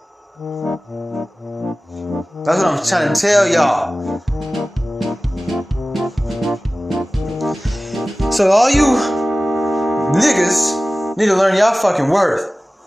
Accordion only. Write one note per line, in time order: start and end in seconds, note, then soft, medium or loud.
0.37 0.74 D#3 medium
0.62 0.73 G3 medium
0.62 0.74 A#3 medium
0.62 0.74 D#4 medium
0.86 1.23 A#2 medium
1.11 1.22 G3 medium
1.11 1.23 A#3 medium
1.11 1.23 D#4 medium
1.36 1.72 A#2 medium
1.60 1.71 F3 medium
1.60 1.71 A#3 medium
1.60 1.72 D4 medium
1.85 2.21 F2 medium
2.08 2.19 F3 medium
2.08 2.20 A#3 medium
2.08 2.20 D4 medium
2.32 2.69 D#3 medium
2.56 2.67 G3 medium
2.56 2.68 A#3 medium
2.56 2.68 D#4 medium
2.81 3.17 A#2 medium
3.05 3.16 G3 medium
3.05 3.17 A#3 medium
3.05 3.17 D#4 medium
3.30 3.67 A#2 medium
3.54 3.65 F3 medium
3.54 3.66 A#3 medium
3.54 3.66 D4 medium
3.80 4.17 F2 medium
4.04 4.15 F3 medium
4.04 4.15 A#3 medium
4.04 4.16 D4 medium
4.29 4.65 D#3 medium
4.53 4.64 G3 medium
4.53 4.64 A#3 medium
4.53 4.65 D#4 medium
4.77 5.13 A#2 medium
5.02 5.12 G3 medium
5.02 5.12 A#3 medium
5.02 5.13 D#4 medium
5.26 5.60 F2 medium
5.49 5.59 A3 medium
5.49 5.60 C4 medium
5.49 5.60 F4 medium
5.73 6.07 C3 medium
5.96 6.06 A3 medium
5.96 6.06 C4 medium
5.96 6.07 F4 medium
6.19 6.54 A#2 medium
6.43 6.53 A#3 medium
6.43 6.53 D4 medium
6.43 6.53 F4 medium
6.67 7.03 F2 medium
6.90 7.01 A#3 medium
6.90 7.01 D4 medium
6.90 7.02 F4 medium
7.14 7.52 D#3 medium
7.40 7.51 A#3 medium
7.40 7.51 D#4 medium
7.40 7.52 G4 medium
7.66 8.06 A#2 medium
7.92 8.04 A#3 medium
7.92 8.05 D#4 medium
7.92 8.05 G4 medium
8.20 8.36 A#3 medium
8.20 8.36 D#4 medium
8.20 8.36 G4 medium
8.76 11.12 A#3 medium
8.76 11.12 D#4 medium
8.76 11.12 G4 medium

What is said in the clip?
That's what I'm trying to tell y'all. So all you niggas need to learn y'all fucking worth.